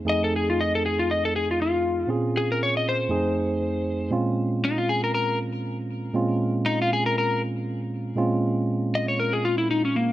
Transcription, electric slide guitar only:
X:1
M:4/4
L:1/16
Q:"Swing 16ths" 1/4=118
K:Bbm
V:1 name="Electric slide guitar"
e =A ^G F e A G F e A G F F4 | z2 A B d e c8- c2 | z4 E F A B B2 z6 | z4 E F A B B2 z6 |
z6 e d B A F =E _E D B,2 |]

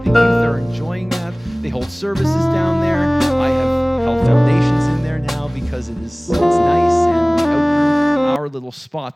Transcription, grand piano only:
X:1
M:4/4
L:1/8
Q:"Swing" 1/4=57
K:Bblyd
V:1 name="Grand piano"
[F,B,CDA]8 | [^F,=B,DA_d]4 [E,=F,=D^G=B]4 |]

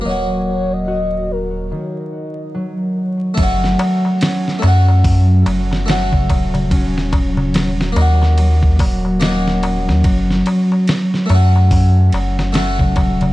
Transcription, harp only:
X:1
M:4/4
L:1/8
Q:"Swing 16ths" 1/4=72
K:F#m
V:1 name="Harp" clef=bass
F, z F2 ^D,2 F, z | F,2 C2 F, z F,2 | C2 F, z F,2 C2 | F, z F,2 C2 F, z |]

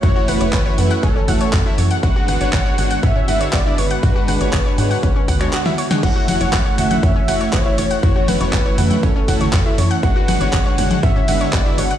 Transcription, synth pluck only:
X:1
M:4/4
L:1/16
Q:1/4=120
K:F#m
V:1 name="Synth pluck"
F F f c c c f f C C f c F E c f | F F f c c c f f C C f c F E c f | F F f c c c f f C C f c F E c f | F F f c c c f f C C f c F E c f |
F F f c c c f f C C f c F E c f | F F f c c c f f C C f c F E c f |]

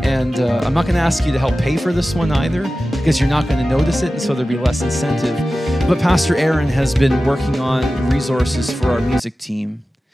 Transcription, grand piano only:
X:1
M:4/4
L:1/16
Q:1/4=104
K:Eb
V:1 name="Grand piano"
c3 e3 f2 e d c6 | z2 b4 g2 f e d c B4 | z [B,DFG]2 [B,DFG]2 z [B,DFG]2 [B,DFG]2 [B,DFG]4- [B,DFG] z | z [A,_CFG]4 z [A,CFG]4- [A,CFG] z2 [A,CFG]2 [A,CFG] |]
V:2 name="Grand piano"
z2 [F,B,C]6 z2 [F,B,C]2 z4 | [D,A,C]6 z4 [D,A,C]2 z4 | z16 | z16 |]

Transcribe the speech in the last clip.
And uh, I'm not going to ask you to help pay for this one either because you're not going to notice it. And so there'll be less incentive. But Pastor Aaron has been working on resources for our music team.